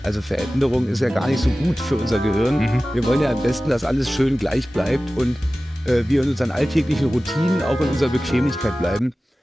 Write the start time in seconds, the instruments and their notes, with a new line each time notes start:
0.04 tonewheel organ D2, kick, ride
0.26 ride
0.39 snare, hi-hat pedal, ride
0.61 ride
0.73 tonewheel organ G2, kick, ride
0.96 ride
1.08 hollow-body jazz guitar F3 B3 E4, hi-hat pedal
1.20 snare
1.31 snare
1.42 tonewheel organ C2, hollow-body jazz guitar E3 B3 D4, kick, crash
1.65 ride
1.77 tonewheel organ E2 C4 E4, kick, hi-hat pedal, ride
1.99 hollow-body jazz guitar E3 B3 D4, ride
2.11 tonewheel organ C2 E4 G4, kick, ride
2.33 ride
2.45 tonewheel organ B1 D4, kick, hi-hat pedal, ride
2.50 tonewheel organ F#4
2.67 ride
2.79 tonewheel organ A#1, kick, ride
2.84 tonewheel organ C#4 F4
3.02 tonewheel organ C4 D#4, snare, ride
3.14 tonewheel organ G#1, hollow-body jazz guitar F3 G#3 C#4, hi-hat pedal
3.26 snare
3.37 snare, ride
3.48 tonewheel organ G1, kick, ride
3.71 ride
3.83 tonewheel organ A#1, kick, hi-hat pedal, ride
4.05 hollow-body jazz guitar F3 D4 G4 A4, ride
4.17 tonewheel organ A1, kick, ride
4.39 ride
4.51 tonewheel organ B1, kick, hi-hat pedal, ride
4.74 tonewheel organ B1, hollow-body jazz guitar F3 D4 G4 A4, ride
4.86 tonewheel organ C2, kick, ride
5.08 ride
5.19 tonewheel organ D2, kick, hi-hat pedal, ride
5.42 kick, ride
5.53 tonewheel organ D#2, kick, ride
5.76 ride
5.88 tonewheel organ E2, kick, hi-hat pedal, ride
6.10 ride
6.23 tonewheel organ F#2, kick, ride
6.45 ride
6.57 tonewheel organ D#2, hollow-body jazz guitar A3 C4 D#4, kick, hi-hat pedal, ride
6.79 ride
6.91 tonewheel organ E2, hollow-body jazz guitar E3 G#3 B3 D#4, kick, ride
7.13 ride
7.25 tonewheel organ G#2 E4 A#4, kick, hi-hat pedal, ride
7.37 snare
7.48 snare, ride
7.59 tonewheel organ D#2 G#4 C5, kick, ride
7.81 hollow-body jazz guitar E3 G#3 B3 D#4, snare, ride
7.93 tonewheel organ E2 G#4 B4, kick, hi-hat pedal, ride
8.05 snare
8.15 snare, ride
8.26 tonewheel organ F2 F4 A#4, hollow-body jazz guitar F3 C4 D#4 G#4, kick, ride
8.49 tonewheel organ F2 F4 G#4, ride
8.61 tonewheel organ D2, kick, hi-hat pedal, ride
8.84 ride
8.96 ride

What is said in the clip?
Also Veränderung ist ja gar nicht so gut für unser Gehirn. Wir wollen ja am besten, dass alles schön gleich bleibt und äh, wir in unseren alltäglichen Routinen auch in unserer Bequemlichkeit bleiben.